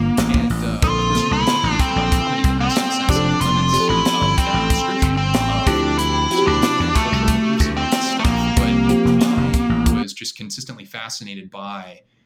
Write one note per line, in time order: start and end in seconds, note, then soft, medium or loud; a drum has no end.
0.00 0.84 D#3 medium
0.00 0.47 A#3 medium
0.00 0.82 A#3 medium
0.00 0.85 D4 medium
0.00 0.85 F4 medium
0.17 0.41 A1 medium
0.17 snare loud
0.17 closed hi-hat medium
0.34 kick medium
0.50 0.73 A1 medium
0.50 open hi-hat medium
0.82 1.18 A#1 medium
0.82 1.10 D3 medium
0.82 1.11 A#3 soft
0.82 1.11 C4 medium
0.82 1.32 F4 loud
0.82 1.11 A4 medium
0.82 kick loud
0.82 closed hi-hat medium
1.14 2.27 D3 medium
1.14 2.28 A#3 medium
1.14 2.28 C4 medium
1.14 2.28 A4 medium
1.14 snare soft
1.14 closed hi-hat medium
1.31 1.43 C2 medium
1.31 1.82 E4 loud
1.47 snare loud
1.47 closed hi-hat medium
1.63 1.75 A1 medium
1.79 2.56 C4 medium
1.79 kick medium
1.79 closed hi-hat medium
1.96 2.19 A#1 medium
2.12 kick medium
2.12 closed hi-hat medium
2.44 2.67 C2 medium
2.44 kick medium
2.44 closed hi-hat medium
2.60 3.10 C4 loud
2.76 snare loud
2.76 closed hi-hat medium
3.08 3.32 F1 loud
3.08 3.65 F3 medium
3.08 3.65 C4 medium
3.08 3.65 D4 medium
3.08 3.41 D4 medium
3.08 3.15 G4 medium
3.08 kick loud
3.08 closed hi-hat medium
3.16 3.69 A4 medium
3.41 3.76 F1 loud
3.41 3.88 F4 medium
3.41 closed hi-hat medium
3.72 4.86 F3 medium
3.72 4.86 C4 medium
3.72 4.86 D4 medium
3.72 3.80 G4 medium
3.72 snare soft
3.72 closed hi-hat medium
3.80 4.90 A4 medium
3.89 4.01 A1 medium
3.89 4.39 E4 medium
4.05 snare medium
4.05 closed hi-hat medium
4.21 4.33 G1 medium
4.38 5.16 C4 medium
4.38 kick medium
4.38 closed hi-hat medium
4.54 4.77 A1 medium
4.70 kick medium
4.70 closed hi-hat medium
5.02 5.35 G1 medium
5.02 kick medium
5.02 closed hi-hat medium
5.17 5.68 C4 medium
5.34 5.58 A1 medium
5.34 snare loud
5.34 closed hi-hat medium
5.66 6.25 D2 medium
5.66 6.23 F3 medium
5.66 6.23 C4 medium
5.66 5.97 D4 medium
5.66 6.23 E4 medium
5.66 6.23 G4 medium
5.66 kick medium
5.66 snare soft
5.66 closed hi-hat medium
5.98 6.47 E4 loud
5.98 closed hi-hat medium
6.30 7.44 F3 medium
6.30 7.44 C4 medium
6.30 7.44 E4 medium
6.30 6.38 F#4 medium
6.30 snare soft
6.30 closed hi-hat medium
6.38 7.47 G4 medium
6.47 6.59 D2 medium
6.47 6.97 D4 medium
6.62 snare medium
6.62 closed hi-hat medium
6.80 6.91 E2 medium
6.95 7.72 A3 medium
6.95 kick medium
6.95 closed hi-hat medium
7.12 7.35 C2 medium
7.28 kick medium
7.28 closed hi-hat medium
7.60 7.84 D2 medium
7.60 kick medium
7.60 closed hi-hat medium
7.77 8.15 C4 medium
7.92 snare medium
7.92 closed hi-hat loud
8.19 8.24 A3 medium
8.24 8.48 A#1 medium
8.24 10.04 A#3 medium
8.24 kick medium
8.24 snare soft
8.24 closed hi-hat medium
8.56 8.92 C2 loud
8.56 8.85 F3 medium
8.56 8.85 A#3 medium
8.56 8.85 C4 medium
8.56 8.85 G4 medium
8.56 kick loud
8.56 closed hi-hat medium
8.89 10.02 F3 medium
8.89 10.02 A#3 medium
8.89 10.02 C4 medium
8.89 10.02 G4 medium
8.89 closed hi-hat medium
9.05 9.17 F1 medium
9.05 snare soft
9.21 snare loud
9.21 closed hi-hat medium
9.37 9.49 F1 medium
9.54 kick medium
9.54 closed hi-hat medium
9.69 9.93 A1 medium
9.86 kick medium
9.86 closed hi-hat loud